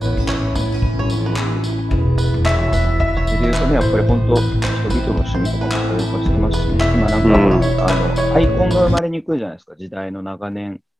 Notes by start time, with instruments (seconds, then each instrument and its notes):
Already playing: upright bass A1, steel-string acoustic guitar A2 E3 E4, felt piano B3 C#4 E4 A4 C#5
0.01 steel-string acoustic guitar B3, five-string banjo B4, tambourine
0.17 upright bass A1, steel-string acoustic guitar C#4
0.28 steel-string acoustic guitar E4, five-string banjo C#5, clap
0.55 upright bass A1, steel-string acoustic guitar B3, five-string banjo B4, tambourine
0.72 steel-string acoustic guitar C#4
0.82 steel-string acoustic guitar E3, kick
0.99 five-string banjo C#5
1.09 steel-string acoustic guitar E4, tambourine
1.26 five-string banjo B4
1.36 steel-string acoustic guitar C#4, clap
1.64 steel-string acoustic guitar E4, tambourine
1.89 upright bass E1, steel-string acoustic guitar E2, felt piano E4 G#4, kick
1.93 felt piano B4
2.17 steel-string acoustic guitar B3, five-string banjo B4, tambourine
2.34 upright bass E1
2.45 steel-string acoustic guitar E4, five-string banjo C#5, upright piano E5, clap
2.72 upright bass E1, steel-string acoustic guitar B3, five-string banjo B4, tambourine
3.00 steel-string acoustic guitar E3, upright piano E5, kick
3.17 five-string banjo C#5
3.27 steel-string acoustic guitar E4, tambourine
3.44 five-string banjo E5
3.53 steel-string acoustic guitar B3, upright piano B4, five-string banjo E5, clap
3.80 upright bass A1, steel-string acoustic guitar A2, felt piano E4 A4 C5, upright piano C5, tambourine
4.08 steel-string acoustic guitar A2, kick
4.36 steel-string acoustic guitar C4, five-string banjo B4, tambourine
4.52 upright bass A1
4.63 steel-string acoustic guitar E4, five-string banjo C5, clap
4.90 upright bass A1, steel-string acoustic guitar C4, five-string banjo B4, tambourine
5.17 steel-string acoustic guitar E3, kick
5.35 five-string banjo C5
5.45 steel-string acoustic guitar E4, felt piano E5, tambourine
5.61 five-string banjo B4, felt piano F#5
5.72 steel-string acoustic guitar C4, felt piano E4 A4 C5 G#5, clap
5.99 steel-string acoustic guitar E4, felt piano A5, tambourine
6.25 upright bass E1, steel-string acoustic guitar E2, felt piano E4 G4 B4, kick
6.34 felt piano G#4
6.53 steel-string acoustic guitar B3, five-string banjo B4, tambourine
6.69 upright bass E1
6.80 steel-string acoustic guitar E4, five-string banjo C#5, upright piano E5, clap
7.08 upright bass E1, steel-string acoustic guitar B3, five-string banjo B4, tambourine
7.34 steel-string acoustic guitar E3, upright piano E5, kick
7.51 five-string banjo C#5
7.62 steel-string acoustic guitar E4, upright piano C#5, tambourine
7.78 five-string banjo E5
7.89 steel-string acoustic guitar B3, upright piano B4, five-string banjo E5, clap
8.16 felt piano E4 G#4 B4, steel-string acoustic guitar E4, upright piano C#5, tambourine
8.42 upright bass A1, steel-string acoustic guitar A2, felt piano B3 C#4 E4 A4 C#5, kick
8.71 steel-string acoustic guitar B3, five-string banjo B4, tambourine
8.86 upright bass A1, steel-string acoustic guitar C#4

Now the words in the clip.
うん。ああ、それで言うとね、やっぱり本当、人々の趣味とかも多様化してますしね、今なんかほら、うんあの、アイコンが生まれにくいじゃないですか、時代の長年、